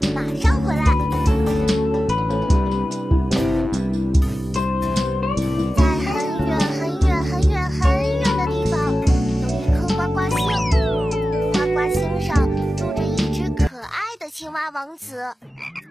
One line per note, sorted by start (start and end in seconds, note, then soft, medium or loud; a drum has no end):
0.00 0.36 D3 medium
0.00 0.43 F#3 medium
0.00 0.44 A3 medium
0.00 2.45 A3 medium
0.00 0.44 C#4 medium
0.00 2.45 C#4 medium
0.00 2.46 E4 medium
0.00 2.47 F#4 medium
0.00 snare loud
0.00 closed hi-hat medium
0.00 tambourine medium
0.43 2.04 D2 loud
0.43 1.24 D3 medium
0.43 1.25 F#3 medium
0.43 1.26 A3 medium
0.43 1.27 C#4 medium
0.43 kick medium
0.43 closed hi-hat medium
0.43 tambourine soft
0.85 1.27 B4 loud
0.85 kick loud
0.85 closed hi-hat medium
0.85 tambourine soft
1.25 1.66 D3 medium
1.25 1.67 F#3 medium
1.25 1.68 A3 medium
1.25 1.68 C#4 medium
1.25 2.09 A4 loud
1.25 kick medium
1.25 closed hi-hat medium
1.25 tambourine medium
1.47 tambourine soft
1.67 2.29 D3 medium
1.67 2.29 F#3 medium
1.67 2.29 A3 medium
1.67 2.27 C#4 medium
1.67 snare loud
1.67 closed hi-hat medium
1.67 tambourine medium
2.08 2.41 A1 medium
2.08 3.28 B4 loud
2.08 closed hi-hat medium
2.08 tambourine soft
2.28 2.49 F#3 soft
2.28 2.49 A3 medium
2.28 2.49 C#4 medium
2.28 tambourine soft
2.47 2.83 C2 loud
2.47 3.11 C3 medium
2.47 3.11 G3 medium
2.47 3.11 B3 medium
2.47 5.73 C4 medium
2.47 5.74 D4 medium
2.47 3.09 E4 medium
2.47 5.75 E4 medium
2.47 kick loud
2.47 closed hi-hat medium
2.47 tambourine soft
2.52 5.76 G4 medium
2.71 snare soft
2.71 tambourine soft
2.91 closed hi-hat medium
2.91 tambourine soft
3.11 3.28 C2 medium
3.11 3.72 G3 medium
3.11 3.73 B3 medium
3.11 3.73 E4 medium
3.11 kick medium
3.31 3.64 C3 loud
3.31 snare loud
3.31 closed hi-hat loud
3.31 tambourine medium
3.72 5.33 C2 medium
3.72 4.53 C3 medium
3.72 4.54 G3 medium
3.72 4.56 B3 medium
3.72 4.56 E4 medium
3.72 closed hi-hat medium
3.72 tambourine soft
3.93 tambourine soft
4.14 kick loud
4.14 closed hi-hat medium
4.14 tambourine soft
4.54 4.94 C3 medium
4.54 4.95 G3 medium
4.54 4.97 E4 medium
4.54 5.22 C5 medium
4.54 closed hi-hat medium
4.54 tambourine medium
4.95 5.57 C3 medium
4.95 5.58 G3 medium
4.95 5.58 B3 medium
4.95 5.56 E4 medium
4.95 snare loud
4.95 closed hi-hat medium
4.95 tambourine medium
5.23 5.74 D5 loud
5.37 5.70 C2 medium
5.37 closed hi-hat medium
5.37 tambourine soft
5.57 5.77 G3 soft
5.57 5.78 B3 medium
5.57 5.78 E4 medium
5.57 tambourine soft
5.76 6.11 D2 loud
5.76 6.39 D3 medium
5.76 6.40 F#3 medium
5.76 9.02 A3 medium
5.76 6.39 A3 medium
5.76 9.03 C#4 medium
5.76 6.38 C#4 medium
5.76 9.03 E4 medium
5.76 5.85 C#5 medium
5.76 kick loud
5.76 closed hi-hat medium
5.76 tambourine soft
5.81 9.04 F#4 medium
5.99 tambourine soft
6.07 6.63 A4 medium
6.18 closed hi-hat medium
6.18 tambourine soft
6.39 6.56 D2 medium
6.39 7.00 F#3 soft
6.39 7.01 A3 medium
6.39 7.01 C#4 medium
6.60 6.93 D3 medium
6.60 6.84 G4 medium
6.60 snare loud
6.60 closed hi-hat medium
6.60 tambourine medium
7.01 8.62 D2 medium
7.01 7.83 D3 medium
7.01 7.84 F#3 medium
7.01 7.84 A3 medium
7.01 7.84 C#4 medium
7.01 kick loud
7.01 closed hi-hat medium
7.01 tambourine soft
7.21 tambourine soft
7.42 kick loud
7.42 closed hi-hat medium
7.42 tambourine soft
7.82 8.23 D3 medium
7.82 8.24 F#3 medium
7.82 8.25 A3 medium
7.82 8.25 C#4 medium
7.82 8.23 C#5 loud
7.82 kick medium
7.82 closed hi-hat medium
7.82 tambourine soft
8.03 tambourine soft
8.24 8.86 D3 medium
8.24 8.87 F#3 medium
8.24 8.86 A3 medium
8.24 8.85 C#4 medium
8.24 8.46 B4 loud
8.24 snare loud
8.24 closed hi-hat medium
8.24 tambourine medium
8.47 9.04 A4 medium
8.65 8.98 A1 medium
8.65 open hi-hat soft
8.65 tambourine soft
8.86 9.06 F#3 soft
8.86 9.06 A3 soft
8.86 9.07 C#4 medium
8.86 tambourine soft
9.05 9.56 B1 loud
9.05 9.68 B2 medium
9.05 9.69 F#3 medium
9.05 12.31 A3 medium
9.05 9.68 A3 medium
9.05 12.32 C#4 medium
9.05 12.32 D4 medium
9.05 9.66 D4 medium
9.05 kick loud
9.05 closed hi-hat medium
9.05 crash medium
9.09 12.33 F#5 medium
9.28 snare soft
9.48 9.68 C#5 medium
9.48 9.68 E5 medium
9.48 closed hi-hat medium
9.68 9.89 A1 medium
9.68 10.29 F#3 soft
9.68 10.30 A3 soft
9.68 10.30 D4 medium
9.68 kick medium
9.88 10.31 F#1 medium
9.88 10.31 A4 medium
9.88 snare loud
9.88 closed hi-hat medium
10.29 11.91 A1 medium
10.29 10.92 B2 medium
10.29 10.92 F#3 medium
10.29 10.92 A3 medium
10.29 10.90 D4 medium
10.29 10.72 B4 loud
10.29 10.50 D5 medium
10.29 10.50 F#5 medium
10.29 closed hi-hat medium
10.71 11.11 A4 loud
10.71 10.91 B4 medium
10.71 10.91 E5 medium
10.71 kick medium
10.71 closed hi-hat medium
10.91 11.34 F#3 soft
10.91 11.32 A3 soft
10.91 11.31 D4 soft
11.11 11.51 A4 medium
11.11 closed hi-hat medium
11.32 12.35 A3 soft
11.32 12.35 D4 soft
11.32 11.51 B4 medium
11.32 11.52 D5 medium
11.53 12.12 F#4 medium
11.53 11.93 F#4 medium
11.53 12.11 B4 medium
11.53 snare loud
11.53 closed hi-hat medium
11.94 12.28 F#1 medium
11.94 13.67 G4 medium
11.94 closed hi-hat medium
12.33 12.85 G1 loud
12.33 12.97 G3 medium
12.33 13.67 A#3 medium
12.33 12.97 A#3 medium
12.33 13.67 D4 medium
12.33 12.97 D4 medium
12.33 13.67 G4 medium
12.33 12.95 A4 medium
12.33 kick loud
12.33 closed hi-hat medium
12.38 13.67 A5 medium
12.57 snare soft
12.77 12.97 C#5 medium
12.77 12.97 E5 medium
12.77 closed hi-hat medium
12.96 13.14 G1 medium
12.96 13.58 A#3 soft
12.96 13.59 D4 medium
12.96 13.59 A4 medium
13.17 13.51 D2 medium
13.17 snare loud
13.17 closed hi-hat medium
13.59 13.67 C#2 medium
13.59 13.67 G3 medium
13.59 13.67 A#3 medium
13.59 13.67 D4 medium
13.59 13.67 A4 medium
13.59 13.67 D5 medium
13.59 13.67 F#5 medium
13.59 kick medium
13.59 closed hi-hat medium